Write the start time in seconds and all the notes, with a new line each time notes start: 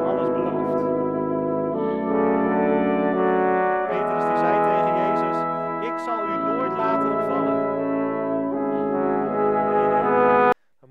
Already playing: G#1 B2 B3 E4 E5
1.73 F#2 A3 A4 D5
2.09 C#3
2.46 D3
3.14 F#3
3.87 E2 G#3 B3 E4 E5
6.23 A1 C#4
6.62 F#3
7.00 G#3
7.76 A3
8.52 G#1 G#4 E5
8.90 F#3
9.27 G#3 B3
10.02 B3